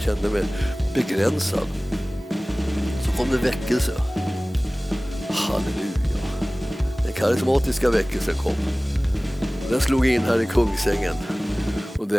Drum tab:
CC |--------------------------------|--------------------------------|x-------------------------------|--------------------------------|
HH |o---o---o---o---o---o---o-o---o-|o---o---o-------ooo-o-o-ooooo---|o---o---o---o---o---o---o-o-o---|o---o---o---o---ooooo-o-o-o-o---|
SD |--o-o---o-o---------o-o-o-o-o-o-|o-o-o---o-------ooo-o-o-ooooo-o-|--o-o---o-o-o-o---------o-o-----|--o-----o-----o-ooooo-o-o-o-----|
BD |o-----------o---o---------------|--------------------------------|o---------------o---o-----------|o-----------------------------o-|

CC |--------------------------------|--------------------------------|--------------------------------|--------------------------------|
HH |o---o---o---o---o---o---o-x-o---|o---o---o---o---o---o-ooo---o---|o---o---o---o---o---o---o-o-o---|o---o---o---o---ooooo-o-o-o-o---|
SD |--o-o---o-o-o-o-------------o---|--o-----o---o-o-----o-ooo-o-----|--o-o---o-o-o-o---------o-o-----|--o-----o-----o-ooooo-o-o-o-----|
BD |o---------------o---o-----------|o-----------------------------o-|o---------------o---o-----------|o-------------------------------|